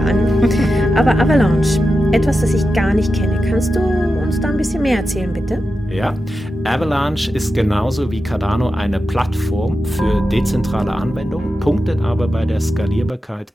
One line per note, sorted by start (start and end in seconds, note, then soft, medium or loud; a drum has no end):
0.00 4.36 G#1 medium
0.00 4.36 D#2 medium
0.00 13.10 G#2 medium
0.00 4.39 G#3 medium
0.00 13.10 A#3 medium
0.00 13.10 D#4 medium
0.00 13.10 G4 medium
0.00 4.39 G#6 medium
3.74 9.42 A#3 medium
4.37 13.10 G#1 medium
4.37 13.10 D#2 medium
9.99 13.10 G3 soft
10.04 impact medium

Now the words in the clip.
an. aber Avalanche, etwas, das ich gar nicht kenne. Kannst du uns da ein bisschen mehr erzählen, bitte? Ja, Avalanche ist genauso wie Cardano eine Plattform für dezentrale Anwendungen, punktet aber bei der Skalierbarkeit